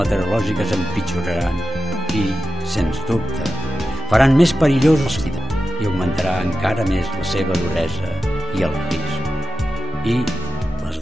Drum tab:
HH |xxxxxxxxxx-xxxxx|xxxxxxxxxx-xxxxx|xxxxxxxxxx-xxxxx|xxxxxxxxxx-xxxxx|
SD |----o-------o---|----o-o-----o---|----o-------o---|----o-------o---|
T2 |-----------o----|--o-------------|-----------o----|--o-------------|
BD |o-------o-------|o-----o-o-----o-|o-------o-------|o-----o-o-----o-|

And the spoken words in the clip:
meteorològiques empitjoraran i, sens dubte, faran més perillós i augmentarà encara més la seva duresa i el risc. I les